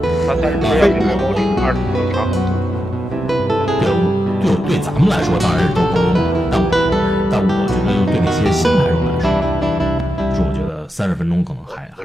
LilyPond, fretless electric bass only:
\new Staff \with { instrumentName = "Fretless electric bass" } { \clef bass \time 4/4 \key e \minor \tempo 4 = 157 e,8. b,,4 b,,2 r16 | b,,8. fis,4 fis,2~ fis,16 | c,8. g,4 g,2~ g,16 | d,8. a,,4 a,,2~ a,,16 |
e,8. b,,4 b,,2 r16 | b,,8. fis,4 dis,16 e,4 e,8 d,8 | c,4. c,4 c,8 c,8. r16 | }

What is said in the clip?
它三十分钟要比啊 M 我 O 我二十五分钟长好多。对，我对我对咱们来说当然是都够用了，但但我觉得就对那些新牌手来说，就是我觉得三十分钟可能还还可以。